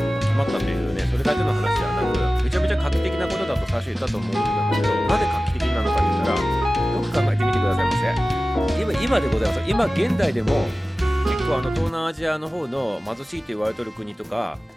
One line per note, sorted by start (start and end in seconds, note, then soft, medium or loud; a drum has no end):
0.00 0.20 A#1 medium
0.00 0.82 C#4 medium
0.00 0.82 C#5 medium
0.21 0.45 G#1 medium
0.21 kick soft
0.21 hi-hat pedal medium
0.21 ride medium
0.46 0.95 G3 medium
0.46 0.96 B3 medium
0.46 0.96 C#4 medium
0.46 0.96 E4 medium
0.46 0.96 F#4 medium
0.46 muted upright bass stroke soft
0.46 snare soft
0.60 0.97 A1 medium
0.60 kick soft
0.60 ride medium
0.98 1.22 B1 medium
0.98 kick soft
0.98 hi-hat pedal medium
0.98 ride medium
1.24 1.61 F#4 medium
1.24 1.62 F#5 loud
1.24 muted upright bass stroke soft
1.24 snare medium
1.24 ride medium
1.37 1.74 G#1 medium
1.63 1.77 A#4 medium
1.63 1.82 A#5 loud
1.75 2.13 A#1 medium
1.75 2.03 G#4 medium
1.75 kick soft
1.75 hi-hat pedal medium
1.75 ride medium
1.80 2.05 G#5 medium
2.01 2.13 G#3 medium
2.01 2.13 B3 medium
2.01 2.13 D#4 medium
2.01 2.40 F#4 medium
2.01 2.14 F#4 medium
2.01 2.14 A#4 medium
2.01 2.41 F#5 loud
2.14 2.52 B1 medium
2.14 kick soft
2.14 ride medium
2.39 ride soft
2.52 2.90 C#2 medium
2.52 2.76 D#4 medium
2.52 2.78 D#5 medium
2.52 kick soft
2.52 hi-hat pedal soft
2.52 ride medium
2.78 3.90 E4 medium
2.78 3.91 E5 medium
2.91 3.29 D2 medium
2.91 3.50 A3 medium
2.91 3.51 C4 medium
2.91 3.51 E4 medium
2.91 3.51 F#4 medium
2.91 3.51 B4 medium
2.91 kick soft
2.91 ride medium
3.30 3.67 E2 medium
3.30 kick soft
3.30 hi-hat pedal medium
3.30 ride medium
3.56 kick medium
3.68 4.06 F#2 medium
3.68 kick soft
3.68 ride medium
3.95 snare soft
4.07 4.44 A2 medium
4.07 kick soft
4.07 hi-hat pedal medium
4.07 ride medium
4.21 snare soft
4.32 4.69 G#4 medium
4.32 4.70 G#5 loud
4.32 snare soft
4.32 ride soft
4.45 4.83 G#2 medium
4.45 kick soft
4.45 ride medium
4.70 5.19 G#3 medium
4.70 5.20 C#4 medium
4.70 5.20 D#4 medium
4.70 5.20 E4 medium
4.70 4.77 B4 medium
4.70 5.20 B4 medium
4.70 4.78 B5 medium
4.70 snare soft
4.83 5.21 F#2 medium
4.83 5.07 A#4 medium
4.83 5.07 A#5 loud
4.83 kick soft
4.83 hi-hat pedal medium
4.83 ride medium
5.08 5.44 G#4 medium
5.08 5.45 G#5 loud
5.08 kick medium
5.08 crash medium
5.21 5.59 E2 medium
5.48 kick medium
5.60 5.98 C#2 medium
5.60 5.84 E4 medium
5.60 5.85 E5 loud
5.60 kick soft
5.60 hi-hat pedal soft
5.60 ride medium
5.85 6.24 G#4 loud
5.85 6.28 G#5 loud
5.85 snare soft
5.97 6.36 F2 medium
5.97 6.22 G3 medium
5.97 6.22 B3 medium
5.97 6.22 D4 medium
5.97 6.23 E4 medium
5.97 6.23 F#4 medium
5.97 kick soft
5.97 ride medium
6.10 snare soft
6.22 6.58 G#3 medium
6.22 6.58 C4 medium
6.22 6.58 D#4 medium
6.22 6.58 F4 medium
6.22 6.59 G4 medium
6.22 6.38 C5 medium
6.22 snare soft
6.27 6.42 C6 loud
6.36 6.75 C2 medium
6.36 6.61 A#4 medium
6.36 kick soft
6.36 hi-hat pedal medium
6.36 ride medium
6.40 6.65 A#5 loud
6.61 6.98 G#4 medium
6.61 7.00 G#5 loud
6.75 7.13 A#1 medium
6.75 6.99 A#3 medium
6.75 6.99 C4 medium
6.75 6.99 D4 medium
6.75 7.00 F4 medium
6.75 7.00 A#4 medium
6.75 kick soft
6.75 ride medium
7.01 snare soft
7.14 7.52 G#1 loud
7.14 7.25 F4 medium
7.14 7.28 F5 loud
7.14 kick soft
7.14 hi-hat pedal medium
7.14 ride medium
7.40 7.76 F#4 medium
7.40 7.77 F#5 loud
7.53 7.90 F#1 medium
7.53 kick soft
7.53 ride medium
7.77 8.18 A#4 medium
7.77 8.19 A#5 loud
7.91 8.29 A#1 medium
7.91 kick soft
7.91 hi-hat pedal medium
7.91 ride medium
8.16 8.57 F#4 medium
8.16 8.59 F#5 loud
8.16 kick medium
8.16 ride medium
8.30 8.67 C#2 medium
8.30 kick soft
8.30 ride medium
8.55 8.67 A#3 medium
8.55 8.67 C#4 medium
8.55 8.67 D#4 medium
8.55 8.68 E4 medium
8.55 8.67 F#4 medium
8.55 8.68 A#4 medium
8.55 8.68 E5 medium
8.68 9.05 D#2 medium
8.68 8.92 D#4 medium
8.68 8.92 D#5 medium
8.68 kick soft
8.68 snare soft
8.68 hi-hat pedal medium
8.68 ride medium
8.93 9.34 C#4 medium
8.93 9.35 C#5 medium
8.93 kick medium
8.93 ride medium
9.07 9.44 C#2 medium
9.07 kick soft
9.07 ride medium
9.32 9.45 D#4 medium
9.32 9.45 D#5 medium
9.32 kick medium
9.45 9.68 E2 medium
9.45 9.69 E4 medium
9.45 9.69 E5 medium
9.45 kick soft
9.45 hi-hat pedal medium
9.45 ride medium
9.71 9.76 G#4 medium
9.71 9.79 G#5 medium
9.71 muted upright bass stroke soft
9.71 kick medium
9.82 10.20 F#2 medium
9.82 10.19 C#4 medium
9.82 high tom soft
9.86 10.21 C#5 medium
9.96 high tom medium
10.10 high tom medium
10.21 10.58 G#2 medium
10.21 snare medium
10.21 hi-hat pedal medium
10.47 10.59 A#3 medium
10.47 10.59 C#4 medium
10.47 10.59 F4 medium
10.47 10.59 F#4 medium
10.47 10.59 G#4 medium
10.47 kick medium
10.47 crash medium
10.60 10.98 F#2 medium
10.60 kick soft
10.99 11.36 C#2 medium
10.99 11.24 F#4 medium
10.99 kick soft
10.99 hi-hat pedal medium
10.99 ride medium
11.25 11.41 G#4 loud
11.25 snare medium
11.38 11.75 A#1 medium
11.38 11.63 F#4 medium
11.38 kick soft
11.38 snare soft
11.38 ride medium
11.63 11.75 F4 medium
11.63 kick medium
11.76 11.89 F#1 medium
11.76 kick soft
11.76 hi-hat pedal soft
11.76 ride medium